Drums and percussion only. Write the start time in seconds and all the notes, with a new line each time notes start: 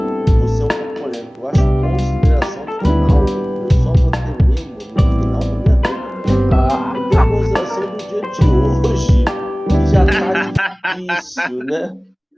0.27 kick, closed hi-hat
0.70 cross-stick, closed hi-hat
0.96 cross-stick
1.13 closed hi-hat
1.55 kick, closed hi-hat
1.99 closed hi-hat
2.23 kick, closed hi-hat
2.42 cross-stick, closed hi-hat
2.85 closed hi-hat
3.09 kick, closed hi-hat
3.27 closed hi-hat
3.70 kick, closed hi-hat
3.95 kick, closed hi-hat
4.13 cross-stick, closed hi-hat
4.40 kick
4.57 closed hi-hat
4.80 closed hi-hat
4.99 kick, closed hi-hat
5.41 closed hi-hat
5.66 kick
5.85 cross-stick, closed hi-hat
6.28 closed hi-hat
6.51 kick
6.70 closed hi-hat
7.12 kick, closed hi-hat
7.55 cross-stick, closed hi-hat
7.82 cross-stick
7.99 closed hi-hat
8.41 kick, closed hi-hat
8.84 closed hi-hat
9.09 kick
9.27 cross-stick, closed hi-hat
9.70 closed hi-hat
9.94 kick
10.12 closed hi-hat